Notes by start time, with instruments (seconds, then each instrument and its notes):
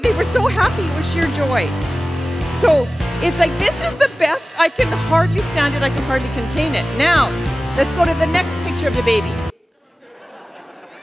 0.03 picked electric bass E1, overdriven electric guitar E2 B2 E3, kick, crash
0.34 picked electric bass E1, overdriven electric guitar E2 B2, crash
0.63 picked electric bass F1, overdriven electric guitar F2 C3 F3, kick, crash
0.93 crash
1.22 picked electric bass G1, overdriven electric guitar G2 D3 G3, kick, snare, crash
1.52 crash
1.68 snare
1.82 picked electric bass F1, overdriven electric guitar F2 C3 F3, kick, crash
2.12 crash
2.41 picked electric bass E1, overdriven electric guitar E2 B2 E3, kick, crash
2.71 picked electric bass E1, overdriven electric guitar E2 B2, crash
3.01 picked electric bass A#1, overdriven electric guitar A#2 F3 A#3, kick, crash
3.31 crash
3.60 picked electric bass B1, overdriven electric guitar B2 F#3 B3, kick, snare, crash
3.90 crash
4.04 snare
4.19 crash
4.49 crash
4.79 picked electric bass A1, overdriven electric guitar A2 E3 A3, kick, crash
5.08 picked electric bass A1, overdriven electric guitar A2 E3, crash
5.38 picked electric bass A#1, overdriven electric guitar A#2 F3 A#3, kick, crash
5.68 crash
5.97 picked electric bass C2, overdriven electric guitar C3 G3 C4, kick, snare, crash
6.28 crash
6.56 picked electric bass A#1, overdriven electric guitar A#2 F3 A#3, kick, crash
6.87 crash
7.16 picked electric bass A#1, overdriven electric guitar A#2 F3 A#3, kick, crash
7.45 picked electric bass C2, overdriven electric guitar C3 G3 C4, kick, crash
7.75 picked electric bass D2, overdriven electric guitar D3 A3 D4, crash
8.05 picked electric bass E2, overdriven electric guitar E3 B3 E4, kick, crash
8.34 picked electric bass F2, overdriven electric guitar F3 C4 F4, snare, crash
8.64 crash
8.80 snare
8.94 picked electric bass E2, overdriven electric guitar E3 B3 E4, kick, crash
9.24 high tom
9.39 floor tom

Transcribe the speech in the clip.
They were so happy, it was sheer joy. So it's like, this is the best. I can hardly stand it, I can hardly contain it. Now, let's go to the next picture of the baby.